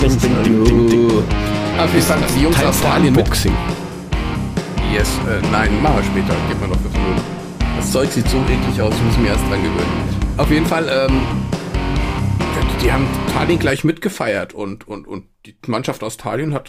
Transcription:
0.00 A#1 A#2 F3, kick, ride
0.22 G#1 G#2 D#3 G#3, snare, ride
0.45 ride
0.65 kick, ride
0.88 ride
1.09 A#1 A#2 F3, snare, ride
1.21 snare
1.30 G#2 G#3 D#4 G#4, kick, ride
1.53 snare
1.64 snare
1.74 F2 F3 C4 F4
1.86 snare
1.96 snare
2.16 A#1 A#2 F3 A#3, snare
2.29 snare
2.39 C1 C2 G2 C3, kick, crash
2.61 open hi-hat
2.81 D#1 D#2 A#2 D#3, snare, open hi-hat
3.03 C1 C2 G2, open hi-hat
3.26 C1 C2 G2, kick, open hi-hat
3.47 A#1 A#2 F3 A#3, kick, open hi-hat
3.69 snare, open hi-hat
3.92 open hi-hat
4.12 D#1 D#2 A#2 D#3, kick, open hi-hat
4.33 C1 C2 G2, open hi-hat
4.57 snare, open hi-hat
4.77 F#1 F#2 C#3 F#3, kick, open hi-hat
4.98 C1 C2 G2 C3, kick, open hi-hat
5.21 C1 C2 G2, open hi-hat
5.42 D#1 D#2 A#2 D#3, snare, open hi-hat
5.63 C1 C2 G2 C3, kick, open hi-hat
5.84 C1 C2 G2 C3, kick
5.88 open hi-hat
6.09 open hi-hat
6.29 D#1 D#2 A#2 D#3, snare, open hi-hat
6.51 C1 C2 G2, open hi-hat
6.73 C1 C2 G2, kick, open hi-hat
6.94 A#1 A#2 F3 A#3, kick, open hi-hat
7.17 snare, open hi-hat
7.39 open hi-hat
7.60 D#1 D#2 A#2 D#3, kick, open hi-hat
7.81 C1 C2 G2, open hi-hat
8.05 snare, open hi-hat
8.25 F#1 F#2 C#3 F#3, kick, open hi-hat
8.47 C1 C2 G2 C3, kick, open hi-hat
8.67 C1 C2 G2, open hi-hat
8.90 D#1 D#2 A#2 D#3, snare, open hi-hat
9.12 C1 C2 G2 C3, kick, open hi-hat
9.34 C1 C2 G2 C3, kick, open hi-hat
9.57 open hi-hat
9.77 D#1 D#2 A#2 D#3, snare, open hi-hat
10.00 C1 C2 G2, open hi-hat
10.21 C1 C2 G2, kick, open hi-hat
10.43 A#1 A#2 F3 A#3, kick, open hi-hat
10.66 snare, open hi-hat
10.87 open hi-hat
11.08 D#1 D#2 A#2 D#3, kick, open hi-hat
11.30 C1 C2 G2, open hi-hat
11.52 snare, open hi-hat
11.74 F#1 F#2 C#3 F#3, kick, open hi-hat
11.95 C1 C2 G2 C3, kick, open hi-hat
12.17 C1 C2 G2, open hi-hat
12.39 D#1 D#2 A#2 D#3, snare, open hi-hat
12.60 C1 C2 G2 C3, kick, open hi-hat
12.83 C1 C2 G2 C3, kick, open hi-hat
13.06 open hi-hat
13.27 D#1 D#2 A#2 D#3, snare, open hi-hat
13.49 C1 C2 G2, open hi-hat

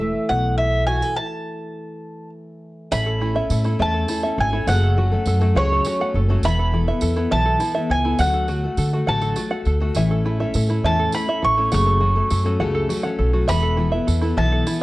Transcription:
Already playing: E1 E3 A4 E5
0.01 A3
0.29 B1 B2 F#5
0.58 E4 E5
0.86 F#4 G#5
1.02 A4
1.16 A5
2.91 A1 A3 C#4 E4 A4 E5 B5, tambourine
3.06 A4
3.20 A3 C#4 E4 A4
3.34 C#4 E4 A4 E5
3.50 A2 A4, tambourine
3.64 C#4 E4 A4, tambourine
3.79 E2 A3 C#4 E4 A4 E5 A5
3.94 A4
4.08 A3 C#4 E4 A4, tambourine
4.23 C#4 E4 A4 E5
4.38 G#1 A4 G#5
4.52 C#4 E4 A4
4.67 F#1 F#2 C#3 F#3 A3 C#4 A4 F#5, tambourine
4.83 A4
4.97 F#3 A3 C#4 F#4 A4
5.11 F#3 A3 C#4 A4
5.26 F#2 A4, tambourine
5.40 F#3 A3 C#4 F#4 A4, tambourine
5.55 C#2 F#2 C#3 F#3 A3 C#4 A4 C#5 F#5
5.72 A4
5.84 F#3 A3 C#4 F#4 A4, tambourine
6.00 F#3 A3 C#4 A4 F#5
6.14 F#1 A4
6.29 F#3 A3 C#4 F#4 A4
6.43 E1 E3 B3 E4 A4 E5 B5, tambourine
6.59 A4
6.72 E3 B3 E4 A4
6.87 B3 E4 A4 E5
7.01 E2 A4, tambourine
7.16 B3 E4 A4, tambourine
7.31 B1 E3 B3 E4 A4 E5 A5
7.46 A4
7.60 E3 B3 E4 A4, tambourine
7.75 B3 E4 A4 E5
7.90 C#2 A4 G#5
8.04 B3 E4 A4
8.18 D2 D3 F#3 A3 F#4 A4 F#5, tambourine
8.34 A4
8.48 F#3 A3 F#4 A4, tambourine
8.64 A3 F#4 A4
8.77 D3 A4, tambourine
8.93 A3 F#4 A4
9.07 A1 D3 F#3 A3 F#4 A4 F#5 A5
9.22 A4, tambourine
9.36 F#3 A3 F#4 A4, tambourine
9.51 A3 F#4 A4 F#5
9.65 D2 A4, tambourine
9.80 A3 F#4 A4
9.95 A1 A2 E3 A3 C#4 E4 A4 E5, tambourine
10.11 A4
10.25 A3 C#4 E4 A4
10.40 A3 C#4 E4 A4 E5
10.54 A2 A4, tambourine
10.69 A3 C#4 E4 A4, tambourine
10.84 E2 A2 E3 A3 C#4 E4 A4 E5 A5
10.99 A4
11.12 A3 C#4 E4 A4 B5, tambourine
11.28 A3 C#4 E4 A4 E5
11.42 A1 A4 C#6
11.57 A3 C#4 E4 A4
11.72 F#1 F#2 C#3 F#3 A3 C#4 A4 F#5 C#6, tambourine
11.86 A4
12.01 F#3 A3 C#4 F#4 A4
12.15 F#3 A3 C#4 A4
12.30 F#2 A4, tambourine
12.45 F#3 A3 C#4 F#4 A4
12.60 C#2 F#2 C#3 F#3 A3 C#4 A4 F#5
12.75 A4
12.89 F#3 A3 C#4 F#4 A4, tambourine
13.03 F#3 A3 C#4 A4 F#5
13.19 B1 A4
13.33 F#3 A3 C#4 F#4 A4
13.48 E1 E3 B3 E4 A4 E5 B5, tambourine
13.62 A4
13.77 E3 B3 E4 A4
13.92 B3 E4 A4 E5
14.07 E2 A4, tambourine
14.22 B3 E4 A4, tambourine
14.37 B1 E3 B3 E4 A4 E5 A5
14.52 A4
14.66 E3 B3 E4 A4, tambourine

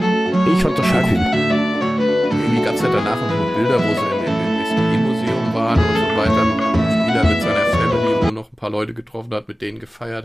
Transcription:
0.01 F#3 A3 C#4 F#4 A4
0.10 A3 C#4 F#4
0.26 A3 C#4 F#4
0.33 F#3 A3 C#4 F#4 C#5
0.51 F#3 A3 C#4 F#4
0.59 A3 C#4 F#4
0.67 C#5
0.75 A3 C#4 F#4
0.82 F#3 A3 C#4 F#4 E5
0.99 F#3 A3 C#4 F#4
1.08 A3 C#4 F#4
1.16 F#5
1.24 A3 C#4 F#4
1.32 D2 A2 D3 A3 D4 F#4 E5
1.50 D3 A3 D4 F#4 D5
1.57 D3 A3 D4 F#4
1.73 D3 A3 D4 F#4
1.81 D2 A2 D3 A3 D4 F#4 C#5
1.99 D3 A3 D4 F#4 B4
2.08 D3 A3 D4 F#4
2.23 D3 A3 D4 F#4 B4
2.30 D2 A2 D3 A3 D4 F#4 A4
2.48 D3 A3 D4 F#4
2.56 D3 A3 D4 F#4
2.72 D3 A3 D4 F#4
2.79 E3 G#3 B3 E4 F#4
2.97 E3 G#3 B3 E4 G#4
3.05 G#3 B3 E4
3.21 G#3 B3 E4
3.29 E3 G#3 B3 E4 B4
3.46 E3 G#3 B3 E4
3.55 G#3 B3 E4
3.64 B4
3.70 G#3 B3 E4
3.78 E3 G#3 B3 E4 E5
3.96 E3 G#3 B3 E4 C#5
4.03 G#3 B3 E4
4.11 B4
4.18 G#3 B3 E4
4.26 A2 E3 A3 C#4 E4 A4
4.45 E3 A3 C#4 E4
4.53 A3 C#4 E4
4.69 A3 C#4 E4
4.77 A2 E3 A3 C#4 E4
4.95 E3 A3 C#4 E4
5.03 A3 C#4 E4
5.18 A3 C#4 E4
5.26 A2 E3 A3 C#4 E4
5.45 E3 A3 C#4 E4
5.52 A3 C#4 E4
5.68 A3 C#4 E4
5.75 A2 E3 A3 C#4 E4 G#4, bodhran
5.93 E3 A3 C#4 E4 A4
6.02 A3 C#4 E4
6.10 bodhran
6.17 A3 C#4 E4
6.25 A2 E3 A3 C#4 E4 C#5, bodhran
6.43 E3 A3 C#4 E4, bodhran
6.50 A3 C#4 E4
6.59 C#5, bodhran
6.65 A3 C#4 E4
6.74 A2 E3 A3 C#4 E4 E5, bodhran
6.92 E3 A3 C#4 E4
7.00 A3 C#4 E4
7.09 F#5
7.15 A3 C#4 E4
7.23 E3 G#3 B3 E4 E5, bodhran
7.41 E3 G#3 B3 E4 D5
7.50 G#3 B3 E4
7.57 bodhran
7.65 G#3 B3 E4
7.73 E3 G#3 B3 E4 C#5, bodhran
7.91 E3 G#3 B3 E4 B4, bodhran
7.98 G#3 B3 E4
8.07 bodhran
8.13 G#3 B3 E4
8.21 E3 G#3 B3 E4 G#4, bodhran

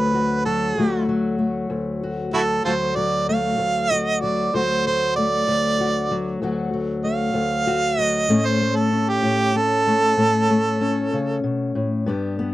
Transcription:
Already playing: D2 F#3 A3 F#4
0.00 B4
0.14 F#4
0.45 F#3 A4
0.77 D2 F#3 A3 F#4
1.09 F#3
1.39 A3
1.70 D2
2.03 F#4
2.34 F#3 E4 F#4 A4
2.65 D2 F#3 A3 F4 F#4 A4 C5
2.95 F#3 D5
3.29 A3 F5
3.58 D2
3.91 F#4 D#5
4.21 F#3 D5
4.54 D2 F#3 A3 F#4 C5
4.87 F#3 C5
5.16 A3 D5
5.48 D2
5.80 F#4
6.11 F#3
6.42 D2 F#3 A3 F#4
6.73 F#3
7.04 A3 F5
7.34 D2
7.67 F#4
7.99 F#3 D#5
8.29 A2 A3 C#4
8.46 C5
8.61 A3
8.76 A4
8.93 C#4
9.09 G4
9.22 A2
9.56 C#4 A4
9.87 A3
10.17 A2 A3 C#4
10.50 A3
10.81 C#4
11.13 C#3
11.44 B2
11.75 A2
12.06 G2 B3 D4 G4
12.39 B3

